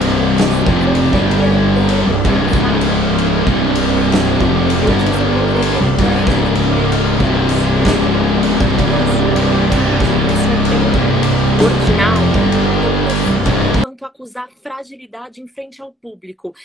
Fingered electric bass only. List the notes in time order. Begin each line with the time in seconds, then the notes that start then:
Already playing: C1
0.67 F1
1.13 G1
2.07 C1
2.25 C1
2.53 C#1
3.46 C1
4.40 F1
4.87 G1
5.81 C1
5.98 C1
6.27 C#1
7.20 C1
7.85 C#1
8.60 C1
8.78 C#1
9.35 C1
9.72 C1
10.00 C#1
10.94 C1
11.87 F1
12.34 G1
13.27 C1
13.46 C1
13.74 C#1